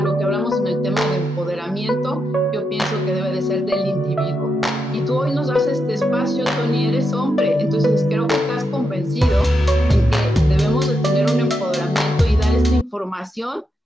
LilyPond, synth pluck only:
\new Staff \with { instrumentName = "Synth pluck" } { \time 4/4 \key d \major \tempo 4 = 131 d''4 b'4 a'2 | b'4 cis''2. | d''4 e''2 r4 | b'4 cis''2. |
d''4 b'4 a'2 | b'4 cis''2. | d''4 e''2 r4 | }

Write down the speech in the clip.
lo que hablamos en el tema de empoderamiento, yo pienso que debe de ser del individuo. Y tú hoy nos das este espacio, Tony, eres hombre, entonces creo que estás convencido en que debemos de tener un empoderamiento y dar esta información